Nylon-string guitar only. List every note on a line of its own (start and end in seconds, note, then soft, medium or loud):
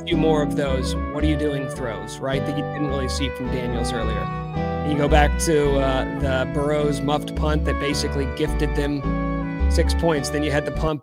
0.00 0.11 E3 medium
0.00 0.12 G#3 medium
0.00 0.12 B3 medium
0.00 0.11 E4 medium
0.12 0.67 A2 medium
0.12 0.65 E3 medium
0.12 0.66 G3 medium
0.12 0.66 C#4 loud
0.12 0.66 E4 medium
0.66 0.96 E3 medium
0.66 0.95 G3 medium
0.66 0.94 C#4 medium
0.66 0.93 E4 medium
0.94 1.19 G3 soft
0.94 1.19 C#4 soft
0.94 1.20 E4 soft
1.19 1.74 D3 medium
1.19 1.76 A3 medium
1.19 1.76 D4 medium
1.19 1.76 F#4 medium
1.76 2.32 D3 medium
1.76 2.33 A3 soft
1.76 2.32 D4 soft
1.76 2.33 F#4 medium
2.33 2.89 G2 medium
2.33 2.89 D3 medium
2.33 2.88 G3 medium
2.33 2.90 B3 medium
2.33 2.89 D4 medium
2.33 2.89 G4 medium
2.90 3.45 G3 medium
2.90 3.46 B3 medium
2.90 3.46 D4 soft
2.90 3.46 G4 medium
3.46 4.01 B2 medium
3.46 4.01 D#3 medium
3.46 4.01 A3 medium
3.46 4.01 B3 medium
3.46 4.01 F#4 medium
4.02 4.56 D#3 medium
4.02 4.56 A3 medium
4.02 4.55 B3 medium
4.02 4.56 F#4 medium
4.55 5.10 E2 medium
4.55 5.10 B2 medium
4.55 5.10 E3 medium
4.55 5.09 G3 medium
4.55 5.11 B3 medium
4.55 5.12 E4 medium
5.11 5.66 E3 medium
5.11 5.66 G3 medium
5.11 5.66 B3 medium
5.11 5.66 E4 medium
5.66 6.22 A2 medium
5.66 6.22 E3 medium
5.66 6.23 A3 medium
5.66 6.22 C#4 loud
5.66 6.22 E4 medium
6.23 6.78 E3 medium
6.23 6.79 A3 medium
6.23 6.79 C#4 medium
6.23 6.79 E4 soft
6.79 7.36 A2 medium
6.79 7.35 E3 medium
6.79 7.36 A3 medium
6.79 7.36 C#4 medium
6.79 7.36 E4 medium
7.36 7.66 E3 medium
7.36 7.66 A3 medium
7.36 7.66 C#4 medium
7.36 7.64 E4 medium
7.65 7.90 A3 soft
7.65 7.91 C#4 soft
7.65 7.91 E4 soft
7.90 8.45 D3 medium
7.90 8.46 A3 medium
7.90 8.45 D4 medium
7.90 8.46 F#4 medium
8.46 8.76 D3 medium
8.46 8.76 A3 medium
8.46 8.76 D4 medium
8.46 8.76 F#4 medium
8.77 9.03 A3 soft
8.77 9.03 D4 soft
8.77 9.02 F#4 soft
9.03 9.59 A2 medium
9.03 9.58 E3 medium
9.03 9.58 G3 medium
9.03 9.59 C#4 medium
9.03 9.59 G4 medium
9.59 10.15 E3 medium
9.59 10.16 G3 medium
9.59 10.16 C#4 medium
9.59 10.16 G4 medium
10.16 10.74 D3 medium
10.16 10.74 A3 medium
10.16 10.75 D4 medium
10.16 10.74 F#4 medium
10.74 10.88 D3 medium
10.74 10.88 A3 medium
10.74 10.88 D4 medium
10.74 10.88 F#4 medium